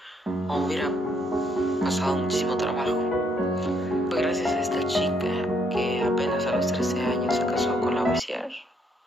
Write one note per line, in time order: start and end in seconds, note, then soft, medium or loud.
0.26 0.52 F#2 soft
0.53 0.76 C#4 soft
0.53 0.77 F#4 soft
0.80 1.03 G#3 soft
0.80 1.03 C#4 soft
0.80 1.03 F#4 soft
1.05 1.28 C#4 soft
1.05 1.28 F#4 soft
1.32 1.53 G#3 soft
1.32 1.54 C#4 soft
1.32 1.54 F#4 soft
1.56 1.78 C#4 soft
1.56 1.78 F#4 soft
1.81 2.05 F#2 medium
2.06 2.29 D#4 soft
2.06 2.29 F#4 soft
2.32 2.55 A#3 soft
2.32 2.55 D#4 soft
2.32 2.56 F#4 soft
2.59 2.82 D#4 soft
2.59 2.82 F#4 soft
2.85 3.09 A#3 soft
2.85 3.09 D#4 soft
2.85 3.09 F#4 soft
3.11 3.36 D#4 soft
3.11 3.36 F#4 soft
3.11 3.38 B4 medium
3.37 3.64 F#2 soft
3.37 4.17 C#5 soft
3.65 3.88 C#4 soft
3.65 3.89 F#4 soft
3.90 4.14 G#3 soft
3.90 4.15 C#4 soft
3.90 4.15 F#4 soft
4.17 4.41 C#4 soft
4.17 4.41 F#4 soft
4.17 4.43 D#5 medium
4.45 4.69 G#3 soft
4.45 4.69 C#4 soft
4.45 4.69 F#4 soft
4.45 4.97 F5 medium
4.71 4.94 C#4 soft
4.71 4.95 F#4 soft
4.95 5.21 F#2 soft
4.95 5.74 D#5 medium
5.22 5.46 A#3 soft
5.22 5.46 F#4 soft
5.48 5.72 F#3 soft
5.48 5.73 A#3 soft
5.48 5.73 F#4 soft
5.74 5.99 A#3 soft
5.74 5.99 F#4 soft
5.74 6.01 G#4 medium
6.01 6.25 F#3 soft
6.01 6.25 A#3 soft
6.01 6.25 F#4 soft
6.01 6.27 A#4 soft
6.27 6.51 A#3 soft
6.27 6.51 F#4 soft
6.27 6.52 C#5 medium
6.53 6.78 F#2 soft
6.53 7.30 D#5 medium
6.79 7.02 B3 soft
6.79 7.02 F#4 soft
7.06 7.28 G#3 soft
7.06 7.28 B3 soft
7.06 7.28 F#4 soft
7.29 7.53 B3 soft
7.29 7.53 F#4 soft
7.29 7.55 F5 medium
7.56 7.79 G#3 soft
7.56 7.79 B3 soft
7.56 7.79 F#4 soft
7.56 8.06 F#5 medium
7.81 8.04 B3 soft
7.81 8.04 F#4 soft
8.05 8.20 E2 soft
8.05 8.20 E5 medium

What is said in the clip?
o hubiera pasado muchísimo trabajo. Fue gracias a esta chica que apenas a los 13 años se casó con la Lavoisier